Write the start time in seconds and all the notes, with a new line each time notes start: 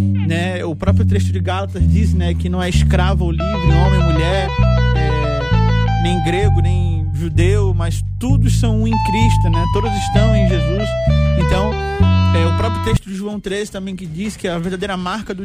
Already playing: G2 C#5
0.87 F#2
1.80 E2
2.74 D2
3.40 E5
3.54 B4
3.66 C#2
3.70 G4
3.85 B4
4.01 E5
4.16 B4
4.32 G4
4.48 B4
4.58 B1
4.63 E5
4.77 B4
4.96 G4
5.10 B4
5.24 E5
5.41 B4
5.51 A1 A4
5.69 B4
5.88 G5
6.43 F#1
7.35 G1
8.29 A1
8.93 A5
9.21 G#1
9.54 B5
9.86 G5
10.14 B1 E5
10.50 D5
10.80 E5
11.07 D2 D5
11.41 B4
11.72 G4
12.00 F#2 E4
12.92 B1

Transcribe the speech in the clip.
né? O próprio trecho de Gálatas diz, né, que não é escravo ou livre, homem mulher, é, nem grego, nem judeu, mas todos são um em Cristo, né? Todos estão em Jesus. Então, é, o próprio texto de João 13 também que diz que a verdadeira marca do